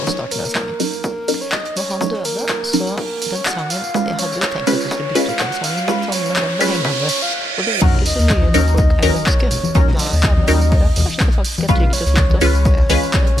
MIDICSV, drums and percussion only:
0, 0, Header, 1, 2, 480
1, 0, Start_track
1, 0, Key_signature, -6, "minor"
1, 0, Tempo, 483871
1, 73, Time_signature, 4, 2, 24, 8
1, 13290, End_track
2, 0, Start_track
2, 0, Title_t, "Drums"
2, 70, Note_on_c, 9, 82, 79
2, 71, Note_on_c, 9, 36, 108
2, 79, Note_on_c, 9, 54, 31
2, 170, Note_off_c, 9, 36, 0
2, 170, Note_off_c, 9, 82, 0
2, 178, Note_off_c, 9, 54, 0
2, 310, Note_on_c, 9, 82, 55
2, 312, Note_on_c, 9, 46, 99
2, 319, Note_on_c, 9, 54, 75
2, 410, Note_off_c, 9, 82, 0
2, 411, Note_off_c, 9, 46, 0
2, 418, Note_off_c, 9, 54, 0
2, 439, Note_on_c, 9, 38, 42
2, 447, Note_on_c, 9, 54, 45
2, 538, Note_off_c, 9, 38, 0
2, 546, Note_off_c, 9, 54, 0
2, 548, Note_on_c, 9, 39, 118
2, 551, Note_on_c, 9, 36, 105
2, 551, Note_on_c, 9, 38, 108
2, 554, Note_on_c, 9, 82, 77
2, 558, Note_on_c, 9, 54, 34
2, 647, Note_off_c, 9, 39, 0
2, 650, Note_off_c, 9, 36, 0
2, 651, Note_off_c, 9, 38, 0
2, 653, Note_off_c, 9, 82, 0
2, 657, Note_off_c, 9, 54, 0
2, 792, Note_on_c, 9, 46, 89
2, 797, Note_on_c, 9, 82, 59
2, 798, Note_on_c, 9, 54, 76
2, 891, Note_off_c, 9, 46, 0
2, 896, Note_off_c, 9, 82, 0
2, 898, Note_off_c, 9, 54, 0
2, 927, Note_on_c, 9, 54, 43
2, 1026, Note_off_c, 9, 54, 0
2, 1031, Note_on_c, 9, 36, 115
2, 1031, Note_on_c, 9, 82, 89
2, 1038, Note_on_c, 9, 54, 32
2, 1130, Note_off_c, 9, 36, 0
2, 1130, Note_off_c, 9, 82, 0
2, 1138, Note_off_c, 9, 54, 0
2, 1271, Note_on_c, 9, 46, 99
2, 1273, Note_on_c, 9, 82, 61
2, 1278, Note_on_c, 9, 54, 77
2, 1371, Note_off_c, 9, 46, 0
2, 1372, Note_off_c, 9, 82, 0
2, 1377, Note_off_c, 9, 54, 0
2, 1406, Note_on_c, 9, 54, 43
2, 1506, Note_off_c, 9, 54, 0
2, 1507, Note_on_c, 9, 38, 103
2, 1508, Note_on_c, 9, 39, 121
2, 1509, Note_on_c, 9, 82, 76
2, 1511, Note_on_c, 9, 36, 104
2, 1518, Note_on_c, 9, 54, 33
2, 1607, Note_off_c, 9, 38, 0
2, 1607, Note_off_c, 9, 39, 0
2, 1608, Note_off_c, 9, 82, 0
2, 1611, Note_off_c, 9, 36, 0
2, 1617, Note_off_c, 9, 54, 0
2, 1640, Note_on_c, 9, 42, 45
2, 1739, Note_off_c, 9, 42, 0
2, 1751, Note_on_c, 9, 82, 60
2, 1752, Note_on_c, 9, 46, 88
2, 1759, Note_on_c, 9, 54, 81
2, 1850, Note_off_c, 9, 82, 0
2, 1851, Note_off_c, 9, 46, 0
2, 1858, Note_off_c, 9, 54, 0
2, 1887, Note_on_c, 9, 54, 42
2, 1986, Note_off_c, 9, 54, 0
2, 1991, Note_on_c, 9, 36, 112
2, 1997, Note_on_c, 9, 82, 87
2, 1999, Note_on_c, 9, 54, 31
2, 2091, Note_off_c, 9, 36, 0
2, 2096, Note_off_c, 9, 82, 0
2, 2098, Note_off_c, 9, 54, 0
2, 2118, Note_on_c, 9, 38, 41
2, 2217, Note_off_c, 9, 38, 0
2, 2228, Note_on_c, 9, 82, 67
2, 2232, Note_on_c, 9, 46, 102
2, 2239, Note_on_c, 9, 54, 75
2, 2328, Note_off_c, 9, 82, 0
2, 2331, Note_off_c, 9, 46, 0
2, 2338, Note_off_c, 9, 54, 0
2, 2367, Note_on_c, 9, 54, 45
2, 2466, Note_off_c, 9, 54, 0
2, 2466, Note_on_c, 9, 82, 91
2, 2468, Note_on_c, 9, 39, 115
2, 2471, Note_on_c, 9, 36, 110
2, 2476, Note_on_c, 9, 38, 106
2, 2479, Note_on_c, 9, 54, 33
2, 2565, Note_off_c, 9, 82, 0
2, 2567, Note_off_c, 9, 39, 0
2, 2571, Note_off_c, 9, 36, 0
2, 2575, Note_off_c, 9, 38, 0
2, 2578, Note_off_c, 9, 54, 0
2, 2706, Note_on_c, 9, 82, 68
2, 2712, Note_on_c, 9, 46, 93
2, 2719, Note_on_c, 9, 54, 75
2, 2805, Note_off_c, 9, 82, 0
2, 2811, Note_off_c, 9, 46, 0
2, 2818, Note_off_c, 9, 54, 0
2, 2847, Note_on_c, 9, 54, 43
2, 2946, Note_off_c, 9, 54, 0
2, 2951, Note_on_c, 9, 46, 83
2, 2952, Note_on_c, 9, 36, 116
2, 2959, Note_on_c, 9, 54, 34
2, 3050, Note_off_c, 9, 46, 0
2, 3051, Note_off_c, 9, 36, 0
2, 3058, Note_off_c, 9, 54, 0
2, 3192, Note_on_c, 9, 46, 108
2, 3193, Note_on_c, 9, 82, 64
2, 3198, Note_on_c, 9, 54, 77
2, 3291, Note_off_c, 9, 46, 0
2, 3292, Note_off_c, 9, 82, 0
2, 3298, Note_off_c, 9, 54, 0
2, 3327, Note_on_c, 9, 54, 43
2, 3426, Note_off_c, 9, 54, 0
2, 3428, Note_on_c, 9, 39, 120
2, 3432, Note_on_c, 9, 36, 107
2, 3433, Note_on_c, 9, 38, 119
2, 3438, Note_on_c, 9, 54, 33
2, 3440, Note_on_c, 9, 82, 86
2, 3527, Note_off_c, 9, 39, 0
2, 3531, Note_off_c, 9, 36, 0
2, 3532, Note_off_c, 9, 38, 0
2, 3537, Note_off_c, 9, 54, 0
2, 3539, Note_off_c, 9, 82, 0
2, 3559, Note_on_c, 9, 42, 39
2, 3658, Note_off_c, 9, 42, 0
2, 3672, Note_on_c, 9, 46, 94
2, 3678, Note_on_c, 9, 54, 78
2, 3678, Note_on_c, 9, 82, 69
2, 3771, Note_off_c, 9, 46, 0
2, 3777, Note_off_c, 9, 82, 0
2, 3778, Note_off_c, 9, 54, 0
2, 3807, Note_on_c, 9, 54, 43
2, 3906, Note_off_c, 9, 54, 0
2, 3912, Note_on_c, 9, 36, 123
2, 3919, Note_on_c, 9, 54, 33
2, 3922, Note_on_c, 9, 82, 89
2, 4011, Note_off_c, 9, 36, 0
2, 4018, Note_off_c, 9, 54, 0
2, 4021, Note_off_c, 9, 82, 0
2, 4153, Note_on_c, 9, 46, 110
2, 4154, Note_on_c, 9, 82, 60
2, 4159, Note_on_c, 9, 54, 75
2, 4252, Note_off_c, 9, 46, 0
2, 4253, Note_off_c, 9, 82, 0
2, 4259, Note_off_c, 9, 54, 0
2, 4281, Note_on_c, 9, 38, 44
2, 4287, Note_on_c, 9, 54, 42
2, 4380, Note_off_c, 9, 38, 0
2, 4387, Note_off_c, 9, 54, 0
2, 4388, Note_on_c, 9, 82, 78
2, 4389, Note_on_c, 9, 39, 123
2, 4392, Note_on_c, 9, 36, 112
2, 4399, Note_on_c, 9, 38, 116
2, 4487, Note_off_c, 9, 82, 0
2, 4489, Note_off_c, 9, 39, 0
2, 4491, Note_off_c, 9, 36, 0
2, 4498, Note_off_c, 9, 38, 0
2, 4628, Note_on_c, 9, 82, 66
2, 4633, Note_on_c, 9, 46, 98
2, 4640, Note_on_c, 9, 54, 73
2, 4727, Note_off_c, 9, 82, 0
2, 4732, Note_off_c, 9, 46, 0
2, 4739, Note_off_c, 9, 54, 0
2, 4767, Note_on_c, 9, 54, 41
2, 4867, Note_off_c, 9, 54, 0
2, 4872, Note_on_c, 9, 36, 125
2, 4874, Note_on_c, 9, 82, 84
2, 4879, Note_on_c, 9, 54, 31
2, 4971, Note_off_c, 9, 36, 0
2, 4973, Note_off_c, 9, 82, 0
2, 4979, Note_off_c, 9, 54, 0
2, 5113, Note_on_c, 9, 46, 108
2, 5116, Note_on_c, 9, 82, 64
2, 5119, Note_on_c, 9, 54, 75
2, 5212, Note_off_c, 9, 46, 0
2, 5215, Note_off_c, 9, 82, 0
2, 5219, Note_off_c, 9, 54, 0
2, 5247, Note_on_c, 9, 54, 43
2, 5346, Note_off_c, 9, 54, 0
2, 5349, Note_on_c, 9, 39, 122
2, 5352, Note_on_c, 9, 36, 112
2, 5352, Note_on_c, 9, 38, 118
2, 5358, Note_on_c, 9, 82, 89
2, 5359, Note_on_c, 9, 54, 33
2, 5448, Note_off_c, 9, 39, 0
2, 5451, Note_off_c, 9, 36, 0
2, 5451, Note_off_c, 9, 38, 0
2, 5457, Note_off_c, 9, 82, 0
2, 5458, Note_off_c, 9, 54, 0
2, 5475, Note_on_c, 9, 42, 45
2, 5575, Note_off_c, 9, 42, 0
2, 5593, Note_on_c, 9, 46, 98
2, 5595, Note_on_c, 9, 82, 74
2, 5599, Note_on_c, 9, 54, 76
2, 5692, Note_off_c, 9, 46, 0
2, 5694, Note_off_c, 9, 82, 0
2, 5699, Note_off_c, 9, 54, 0
2, 5727, Note_on_c, 9, 54, 41
2, 5826, Note_off_c, 9, 54, 0
2, 5832, Note_on_c, 9, 36, 125
2, 5837, Note_on_c, 9, 82, 81
2, 5840, Note_on_c, 9, 54, 30
2, 5931, Note_off_c, 9, 36, 0
2, 5936, Note_off_c, 9, 82, 0
2, 5939, Note_off_c, 9, 54, 0
2, 5966, Note_on_c, 9, 38, 45
2, 6065, Note_off_c, 9, 38, 0
2, 6073, Note_on_c, 9, 46, 109
2, 6079, Note_on_c, 9, 54, 73
2, 6081, Note_on_c, 9, 82, 64
2, 6172, Note_off_c, 9, 46, 0
2, 6178, Note_off_c, 9, 54, 0
2, 6180, Note_off_c, 9, 82, 0
2, 6208, Note_on_c, 9, 54, 44
2, 6307, Note_off_c, 9, 54, 0
2, 6308, Note_on_c, 9, 82, 82
2, 6309, Note_on_c, 9, 39, 115
2, 6312, Note_on_c, 9, 36, 114
2, 6315, Note_on_c, 9, 38, 116
2, 6320, Note_on_c, 9, 54, 32
2, 6407, Note_off_c, 9, 82, 0
2, 6408, Note_off_c, 9, 39, 0
2, 6411, Note_off_c, 9, 36, 0
2, 6415, Note_off_c, 9, 38, 0
2, 6419, Note_off_c, 9, 54, 0
2, 6552, Note_on_c, 9, 46, 97
2, 6559, Note_on_c, 9, 54, 76
2, 6559, Note_on_c, 9, 82, 68
2, 6652, Note_off_c, 9, 46, 0
2, 6658, Note_off_c, 9, 54, 0
2, 6658, Note_off_c, 9, 82, 0
2, 6687, Note_on_c, 9, 54, 42
2, 6786, Note_off_c, 9, 54, 0
2, 6792, Note_on_c, 9, 36, 122
2, 6797, Note_on_c, 9, 46, 80
2, 6799, Note_on_c, 9, 54, 31
2, 6891, Note_off_c, 9, 36, 0
2, 6896, Note_off_c, 9, 46, 0
2, 6898, Note_off_c, 9, 54, 0
2, 7032, Note_on_c, 9, 46, 110
2, 7034, Note_on_c, 9, 82, 73
2, 7038, Note_on_c, 9, 54, 74
2, 7131, Note_off_c, 9, 46, 0
2, 7133, Note_off_c, 9, 82, 0
2, 7138, Note_off_c, 9, 54, 0
2, 7166, Note_on_c, 9, 54, 43
2, 7265, Note_off_c, 9, 54, 0
2, 7747, Note_on_c, 9, 82, 85
2, 7752, Note_on_c, 9, 36, 112
2, 7752, Note_on_c, 9, 49, 102
2, 7759, Note_on_c, 9, 54, 35
2, 7846, Note_off_c, 9, 82, 0
2, 7851, Note_off_c, 9, 49, 0
2, 7852, Note_off_c, 9, 36, 0
2, 7858, Note_off_c, 9, 54, 0
2, 7878, Note_on_c, 9, 64, 92
2, 7977, Note_off_c, 9, 64, 0
2, 7992, Note_on_c, 9, 46, 106
2, 7999, Note_on_c, 9, 54, 81
2, 8000, Note_on_c, 9, 82, 61
2, 8091, Note_off_c, 9, 46, 0
2, 8098, Note_off_c, 9, 54, 0
2, 8099, Note_off_c, 9, 82, 0
2, 8125, Note_on_c, 9, 38, 44
2, 8127, Note_on_c, 9, 54, 46
2, 8224, Note_off_c, 9, 38, 0
2, 8226, Note_off_c, 9, 54, 0
2, 8229, Note_on_c, 9, 39, 126
2, 8232, Note_on_c, 9, 36, 114
2, 8232, Note_on_c, 9, 38, 124
2, 8234, Note_on_c, 9, 82, 80
2, 8239, Note_on_c, 9, 54, 35
2, 8328, Note_off_c, 9, 39, 0
2, 8331, Note_off_c, 9, 38, 0
2, 8332, Note_off_c, 9, 36, 0
2, 8333, Note_off_c, 9, 82, 0
2, 8338, Note_off_c, 9, 54, 0
2, 8351, Note_on_c, 9, 63, 93
2, 8451, Note_off_c, 9, 63, 0
2, 8473, Note_on_c, 9, 46, 91
2, 8475, Note_on_c, 9, 82, 72
2, 8480, Note_on_c, 9, 54, 85
2, 8572, Note_off_c, 9, 46, 0
2, 8574, Note_off_c, 9, 82, 0
2, 8579, Note_off_c, 9, 54, 0
2, 8607, Note_on_c, 9, 54, 46
2, 8706, Note_on_c, 9, 82, 91
2, 8707, Note_off_c, 9, 54, 0
2, 8712, Note_on_c, 9, 36, 123
2, 8720, Note_on_c, 9, 54, 37
2, 8805, Note_off_c, 9, 82, 0
2, 8812, Note_off_c, 9, 36, 0
2, 8819, Note_off_c, 9, 54, 0
2, 8953, Note_on_c, 9, 46, 104
2, 8953, Note_on_c, 9, 63, 58
2, 8954, Note_on_c, 9, 82, 69
2, 8960, Note_on_c, 9, 54, 80
2, 9052, Note_off_c, 9, 46, 0
2, 9052, Note_off_c, 9, 63, 0
2, 9053, Note_off_c, 9, 82, 0
2, 9059, Note_off_c, 9, 54, 0
2, 9087, Note_on_c, 9, 54, 45
2, 9186, Note_on_c, 9, 38, 121
2, 9187, Note_off_c, 9, 54, 0
2, 9189, Note_on_c, 9, 39, 125
2, 9191, Note_on_c, 9, 82, 85
2, 9192, Note_on_c, 9, 36, 104
2, 9199, Note_on_c, 9, 54, 35
2, 9285, Note_off_c, 9, 38, 0
2, 9288, Note_off_c, 9, 39, 0
2, 9290, Note_off_c, 9, 82, 0
2, 9291, Note_off_c, 9, 36, 0
2, 9299, Note_off_c, 9, 54, 0
2, 9318, Note_on_c, 9, 42, 48
2, 9417, Note_off_c, 9, 42, 0
2, 9431, Note_on_c, 9, 64, 71
2, 9433, Note_on_c, 9, 46, 96
2, 9435, Note_on_c, 9, 82, 75
2, 9439, Note_on_c, 9, 54, 81
2, 9530, Note_off_c, 9, 64, 0
2, 9532, Note_off_c, 9, 46, 0
2, 9534, Note_off_c, 9, 82, 0
2, 9538, Note_off_c, 9, 54, 0
2, 9556, Note_on_c, 9, 63, 89
2, 9568, Note_on_c, 9, 54, 46
2, 9655, Note_off_c, 9, 63, 0
2, 9667, Note_off_c, 9, 54, 0
2, 9671, Note_on_c, 9, 82, 90
2, 9672, Note_on_c, 9, 36, 116
2, 9680, Note_on_c, 9, 54, 35
2, 9770, Note_off_c, 9, 82, 0
2, 9771, Note_off_c, 9, 36, 0
2, 9779, Note_off_c, 9, 54, 0
2, 9799, Note_on_c, 9, 38, 49
2, 9801, Note_on_c, 9, 64, 93
2, 9899, Note_off_c, 9, 38, 0
2, 9900, Note_off_c, 9, 64, 0
2, 9907, Note_on_c, 9, 82, 67
2, 9913, Note_on_c, 9, 46, 110
2, 9920, Note_on_c, 9, 54, 80
2, 10006, Note_off_c, 9, 82, 0
2, 10013, Note_off_c, 9, 46, 0
2, 10019, Note_off_c, 9, 54, 0
2, 10049, Note_on_c, 9, 54, 46
2, 10148, Note_off_c, 9, 54, 0
2, 10150, Note_on_c, 9, 39, 126
2, 10153, Note_on_c, 9, 36, 113
2, 10156, Note_on_c, 9, 38, 120
2, 10160, Note_on_c, 9, 54, 33
2, 10160, Note_on_c, 9, 82, 95
2, 10249, Note_off_c, 9, 39, 0
2, 10252, Note_off_c, 9, 36, 0
2, 10255, Note_off_c, 9, 38, 0
2, 10260, Note_off_c, 9, 54, 0
2, 10260, Note_off_c, 9, 82, 0
2, 10285, Note_on_c, 9, 63, 93
2, 10384, Note_off_c, 9, 63, 0
2, 10390, Note_on_c, 9, 82, 67
2, 10393, Note_on_c, 9, 46, 95
2, 10400, Note_on_c, 9, 54, 81
2, 10490, Note_off_c, 9, 82, 0
2, 10493, Note_off_c, 9, 46, 0
2, 10499, Note_off_c, 9, 54, 0
2, 10528, Note_on_c, 9, 54, 45
2, 10627, Note_off_c, 9, 54, 0
2, 10633, Note_on_c, 9, 36, 119
2, 10633, Note_on_c, 9, 46, 78
2, 10640, Note_on_c, 9, 54, 35
2, 10732, Note_off_c, 9, 36, 0
2, 10732, Note_off_c, 9, 46, 0
2, 10739, Note_off_c, 9, 54, 0
2, 10873, Note_on_c, 9, 46, 111
2, 10875, Note_on_c, 9, 82, 72
2, 10879, Note_on_c, 9, 63, 65
2, 10879, Note_on_c, 9, 64, 81
2, 10880, Note_on_c, 9, 54, 82
2, 10972, Note_off_c, 9, 46, 0
2, 10974, Note_off_c, 9, 82, 0
2, 10978, Note_off_c, 9, 63, 0
2, 10979, Note_off_c, 9, 54, 0
2, 10979, Note_off_c, 9, 64, 0
2, 11008, Note_on_c, 9, 54, 47
2, 11107, Note_off_c, 9, 54, 0
2, 11110, Note_on_c, 9, 39, 123
2, 11111, Note_on_c, 9, 38, 111
2, 11113, Note_on_c, 9, 36, 108
2, 11117, Note_on_c, 9, 82, 83
2, 11120, Note_on_c, 9, 54, 35
2, 11209, Note_off_c, 9, 39, 0
2, 11211, Note_off_c, 9, 38, 0
2, 11212, Note_off_c, 9, 36, 0
2, 11217, Note_off_c, 9, 82, 0
2, 11219, Note_off_c, 9, 54, 0
2, 11237, Note_on_c, 9, 42, 47
2, 11336, Note_off_c, 9, 42, 0
2, 11353, Note_on_c, 9, 46, 97
2, 11357, Note_on_c, 9, 82, 71
2, 11360, Note_on_c, 9, 54, 79
2, 11452, Note_off_c, 9, 46, 0
2, 11457, Note_off_c, 9, 82, 0
2, 11459, Note_off_c, 9, 54, 0
2, 11486, Note_on_c, 9, 63, 100
2, 11488, Note_on_c, 9, 54, 43
2, 11585, Note_off_c, 9, 63, 0
2, 11587, Note_off_c, 9, 54, 0
2, 11591, Note_on_c, 9, 82, 91
2, 11593, Note_on_c, 9, 36, 124
2, 11600, Note_on_c, 9, 54, 32
2, 11690, Note_off_c, 9, 82, 0
2, 11692, Note_off_c, 9, 36, 0
2, 11699, Note_off_c, 9, 54, 0
2, 11718, Note_on_c, 9, 64, 92
2, 11817, Note_off_c, 9, 64, 0
2, 11833, Note_on_c, 9, 46, 107
2, 11838, Note_on_c, 9, 82, 62
2, 11840, Note_on_c, 9, 54, 77
2, 11933, Note_off_c, 9, 46, 0
2, 11937, Note_off_c, 9, 82, 0
2, 11939, Note_off_c, 9, 54, 0
2, 11962, Note_on_c, 9, 38, 40
2, 11968, Note_on_c, 9, 54, 43
2, 12062, Note_off_c, 9, 38, 0
2, 12067, Note_off_c, 9, 54, 0
2, 12070, Note_on_c, 9, 39, 123
2, 12072, Note_on_c, 9, 82, 94
2, 12073, Note_on_c, 9, 36, 115
2, 12078, Note_on_c, 9, 38, 110
2, 12080, Note_on_c, 9, 54, 32
2, 12169, Note_off_c, 9, 39, 0
2, 12171, Note_off_c, 9, 82, 0
2, 12172, Note_off_c, 9, 36, 0
2, 12178, Note_off_c, 9, 38, 0
2, 12179, Note_off_c, 9, 54, 0
2, 12197, Note_on_c, 9, 63, 102
2, 12297, Note_off_c, 9, 63, 0
2, 12309, Note_on_c, 9, 82, 71
2, 12313, Note_on_c, 9, 46, 99
2, 12320, Note_on_c, 9, 54, 73
2, 12408, Note_off_c, 9, 82, 0
2, 12412, Note_off_c, 9, 46, 0
2, 12419, Note_off_c, 9, 54, 0
2, 12448, Note_on_c, 9, 54, 41
2, 12548, Note_off_c, 9, 54, 0
2, 12553, Note_on_c, 9, 36, 127
2, 12553, Note_on_c, 9, 82, 81
2, 12560, Note_on_c, 9, 54, 33
2, 12652, Note_off_c, 9, 36, 0
2, 12653, Note_off_c, 9, 82, 0
2, 12660, Note_off_c, 9, 54, 0
2, 12791, Note_on_c, 9, 82, 72
2, 12794, Note_on_c, 9, 46, 109
2, 12797, Note_on_c, 9, 63, 68
2, 12800, Note_on_c, 9, 54, 73
2, 12890, Note_off_c, 9, 82, 0
2, 12893, Note_off_c, 9, 46, 0
2, 12896, Note_off_c, 9, 63, 0
2, 12899, Note_off_c, 9, 54, 0
2, 12928, Note_on_c, 9, 54, 44
2, 13027, Note_off_c, 9, 54, 0
2, 13030, Note_on_c, 9, 39, 121
2, 13032, Note_on_c, 9, 82, 83
2, 13033, Note_on_c, 9, 36, 111
2, 13035, Note_on_c, 9, 38, 120
2, 13040, Note_on_c, 9, 54, 34
2, 13129, Note_off_c, 9, 39, 0
2, 13131, Note_off_c, 9, 82, 0
2, 13132, Note_off_c, 9, 36, 0
2, 13134, Note_off_c, 9, 38, 0
2, 13139, Note_off_c, 9, 54, 0
2, 13161, Note_on_c, 9, 42, 42
2, 13260, Note_off_c, 9, 42, 0
2, 13290, End_track
0, 0, End_of_file